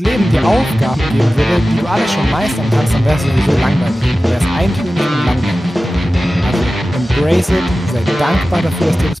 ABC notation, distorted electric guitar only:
X:1
M:4/4
L:1/16
Q:1/4=157
K:Flyd
V:1 name="Distorted electric guitar" clef=bass
A,, A,, A,, C, A,, A,, C, A,, z2 ^D, A,,2 z A,,2 | A,, A,, z A,, G,,3 A,, A,, C, A,, A,,2 A,, A,, A,, | F,, F,, F,, G,, F,, F,, G,, F,, z2 B,, F,,2 z F,,2 | F,, F,, z F,, D,3 F,, F,, G,, F,, F,,2 F,, F,, F,, |
F,, F,, F,, G,, F,, F,, G,, F,, z2 B,, F,,2 z F,,2 | F,, F,, z F,, D,3 F,, F,, G,, F,, F,,2 F,, F,, F,, |]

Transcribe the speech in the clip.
Leben dir Aufgaben geben würde, die du alle schon meistern kannst, dann wäre es sowieso langweilig. Dann wäre es eintönig und langweilig. Also embrace it, sei dankbar dafür, dass dir das